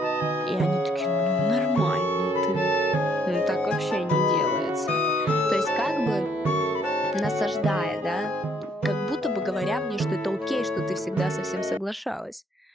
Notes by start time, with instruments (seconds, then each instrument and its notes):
Already playing: bassoon B2 D#4, viola D#5
0.02 recorder A5, frame drum
0.21 recorder G#5, frame drum
0.41 frame drum
0.59 bassoon C#3 C#4, viola G#4, recorder F#5, frame drum
0.98 bassoon C#4, viola G#4, recorder E5
1.19 frame drum
1.39 frame drum
1.58 frame drum
1.76 bassoon F#2 C#4, viola A4, recorder C#6, frame drum
2.35 recorder B5, frame drum
2.55 bassoon C#4, viola A4, recorder A5, frame drum
2.74 frame drum
2.93 bassoon G#2 C#4, viola G#4, recorder G#5, frame drum
3.32 bassoon C#4, viola G#4, recorder D#5
3.51 recorder F#5, frame drum
3.70 bassoon C4, viola G#4, recorder G#5, frame drum
3.90 recorder A5, frame drum
4.09 bassoon B2 D#4, viola G#4, recorder B5, frame drum
4.47 bassoon C#3 E4, viola F#4
4.68 bassoon F#4, frame drum
4.85 bassoon B2 E4, viola F#4, recorder D#6, frame drum
5.08 bassoon D#4, frame drum
5.26 bassoon A2 C#4, viola A4, recorder E6, frame drum
5.45 viola G#4
5.65 bassoon G#2 C#4, viola F#4, recorder A5
5.85 viola E4, frame drum
6.06 bassoon E2 B3, frame drum
6.25 bassoon A3, frame drum
6.45 bassoon F#2, viola A4, recorder C#6, frame drum
6.75 recorder B5
6.83 bassoon G#2 C#4, viola F#4, recorder A5
7.05 frame drum
7.13 recorder G#5
7.23 bassoon A2 C#4, viola F#4, recorder F#5, frame drum
7.43 frame drum
7.54 recorder E5
7.62 bassoon G#2 D#4, viola G#4, recorder D#5, frame drum
8.02 bassoon G#2 C4, viola G#4, recorder G#5
8.24 frame drum
8.43 bassoon G#3, frame drum
8.63 frame drum
8.82 bassoon E2 B3, viola G#4, recorder B4, frame drum
9.21 bassoon B3, viola G#4, recorder E5
9.42 frame drum
9.52 recorder D#5
9.61 recorder C#5, frame drum
9.81 frame drum
9.90 recorder B4
9.99 bassoon A2 A3, viola E4, recorder A4, frame drum
10.39 bassoon A3, viola E4, recorder C#5
10.58 frame drum
10.78 frame drum
10.98 frame drum
11.16 bassoon F#2 A3, viola F#4, recorder A4, frame drum
11.57 recorder D#5